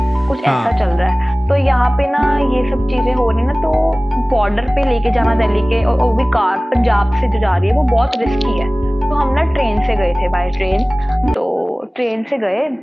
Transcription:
0.00 0.31 B1 loud
0.00 2.16 B3 medium
0.00 2.17 D4 medium
0.00 2.18 F#4 medium
0.00 2.19 A4 medium
0.00 2.21 D5 medium
0.00 0.13 A5 medium
0.15 0.50 B5 medium
0.52 0.70 A5 medium
0.71 1.48 B1 loud
0.71 0.89 F#5 medium
0.90 1.08 G#5 medium
1.09 1.26 A5 medium
1.28 1.63 G#5 medium
1.47 1.65 F#2 loud
1.66 2.02 B1 loud
1.66 1.83 F#5 medium
1.85 2.02 G#5 loud
2.04 2.21 F#5 medium
2.18 5.18 A3 medium
2.18 5.19 C#4 medium
2.22 2.77 F#1 loud
2.22 5.20 F#4 medium
2.22 5.21 G#4 medium
2.22 2.40 G#5 loud
2.27 5.23 C#5 medium
2.41 2.94 B5 medium
2.79 3.28 F#1 loud
2.98 3.15 A5 medium
3.17 3.52 B5 medium
3.27 3.52 C#2 loud
3.50 3.72 F#1 loud
3.55 3.72 A5 medium
3.73 4.64 F#1 loud
3.73 3.91 F#5 medium
3.93 4.10 G#5 medium
4.11 4.28 A5 medium
4.30 4.65 G#5 medium
4.68 5.07 F#1 loud
4.68 4.85 F#5 medium
4.87 5.04 G#5 medium
5.05 5.23 A1 loud
5.05 5.23 F#5 medium
5.19 8.20 B3 medium
5.19 8.21 D4 medium
5.24 5.79 B1 loud
5.24 8.22 F#4 medium
5.24 8.23 A4 medium
5.24 5.42 A5 loud
5.29 8.24 D5 medium
5.43 5.96 B5 medium
5.81 6.35 B1 loud
6.00 6.17 A5 medium
6.19 6.54 B5 medium
6.56 6.74 A5 medium
6.75 7.52 B1 loud
6.75 6.92 F#5 medium
6.94 7.11 G#5 medium
7.12 7.30 A5 medium
7.32 7.67 G#5 medium
7.51 7.69 F#2 loud
7.70 8.06 B1 loud
7.70 7.87 F#5 medium
7.88 8.06 G#5 loud
8.07 8.25 F#5 medium
8.22 11.22 A3 medium
8.22 11.23 C#4 medium
8.26 8.81 F#1 loud
8.26 11.24 F#4 medium
8.26 11.25 G#4 medium
8.26 8.44 G#5 loud
8.31 11.26 C#5 medium
8.45 8.98 B5 medium
8.83 9.32 F#1 loud
9.01 9.19 A5 medium
9.21 9.56 B5 medium
9.30 9.55 C#2 loud
9.54 9.76 F#1 loud
9.59 9.76 A5 medium
9.77 10.68 F#1 loud
9.77 9.94 F#5 medium
9.96 10.14 G#5 medium
10.15 10.32 A5 medium
10.34 10.69 G#5 medium
10.71 11.11 F#1 loud
10.71 10.89 F#5 medium
10.90 11.08 G#5 medium
11.09 11.27 A1 loud
11.09 11.26 F#5 medium
11.23 11.34 B3 medium
11.23 11.34 D4 medium
11.28 11.34 B1 loud
11.28 11.34 F#4 medium
11.28 11.34 A4 medium
11.28 11.34 A5 loud

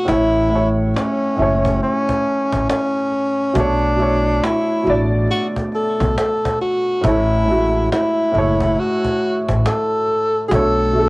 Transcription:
0.05 0.91 A1 medium
0.05 0.47 A2 medium
0.05 0.48 A3 medium
0.05 0.69 E4 loud
0.05 cajon bass loud
0.09 0.49 E4 medium
0.09 0.50 C#5 medium
0.49 1.31 A2 medium
0.49 1.32 A3 medium
0.49 cajon slap soft
0.53 1.33 E4 medium
0.53 1.34 C#5 medium
0.96 1.78 C#4 medium
0.96 cajon slap medium
1.35 1.78 F#1 medium
1.35 2.98 A2 medium
1.35 2.99 A3 medium
1.35 3.00 E4 medium
1.35 cajon slap soft
1.42 3.01 C#5 medium
1.65 cajon bass medium
1.80 2.65 C#4 loud
1.80 cajon slap soft
2.09 cajon bass medium
2.24 cajon slap soft
2.52 2.67 A1 medium
2.52 cajon bass medium
2.52 cajon slap soft
2.69 3.58 C#4 medium
2.69 cajon slap loud
3.12 cajon slap soft
3.40 cajon slap soft
3.53 4.39 B1 loud
3.53 3.95 B2 medium
3.53 3.96 A3 medium
3.53 4.46 D4 loud
3.53 3.97 D4 medium
3.53 cajon bass loud
3.60 3.98 C#5 medium
3.96 4.78 B2 medium
3.96 4.79 A3 medium
3.96 cajon slap soft
4.00 4.80 D4 medium
4.00 4.81 C#5 medium
4.44 5.08 E4 medium
4.44 cajon slap loud
4.83 5.26 A1 medium
4.83 6.46 B2 medium
4.83 6.47 A3 medium
4.83 cajon slap soft
4.88 6.48 D4 medium
4.88 6.49 D5 medium
5.27 5.47 F#4 medium
5.27 cajon slap soft
5.56 cajon bass medium
5.72 6.14 A4 medium
5.72 cajon slap soft
6.01 6.15 B1 medium
6.01 cajon bass medium
6.01 cajon slap soft
6.18 6.58 A4 medium
6.18 cajon slap loud
6.45 cajon bass loud
6.60 7.06 F#4 medium
6.60 cajon slap soft
6.89 cajon slap soft
7.01 7.87 A1 loud
7.01 7.43 A2 medium
7.01 7.44 A3 medium
7.01 7.91 E4 loud
7.01 cajon bass loud
7.05 7.45 E4 medium
7.05 7.46 C#5 medium
7.45 8.26 A2 medium
7.45 7.55 G#3 soft
7.45 cajon slap soft
7.49 8.28 E4 medium
7.49 8.30 F#4 medium
7.54 8.31 A3 medium
7.92 8.81 E4 medium
7.92 cajon slap loud
8.32 8.74 F#1 medium
8.32 9.94 A2 medium
8.32 9.95 A3 medium
8.32 9.96 E4 medium
8.32 cajon slap soft
8.38 9.97 C#5 medium
8.61 cajon bass medium
8.76 9.43 F#4 medium
8.76 cajon slap soft
9.05 cajon bass medium
9.20 cajon slap soft
9.49 9.63 A1 medium
9.49 cajon bass medium
9.49 cajon slap soft
9.66 10.43 A4 medium
9.66 cajon slap loud
10.08 cajon slap soft
10.48 11.09 B1 loud
10.48 10.90 B2 medium
10.48 10.91 A3 medium
10.48 10.55 G#4 medium
10.48 cajon bass loud
10.53 10.92 D4 medium
10.53 11.09 A4 loud
10.53 10.93 C#5 medium
10.93 11.09 B2 medium
10.93 11.09 A3 medium
10.93 cajon slap soft
10.97 11.09 D4 medium
10.97 11.09 A4 medium

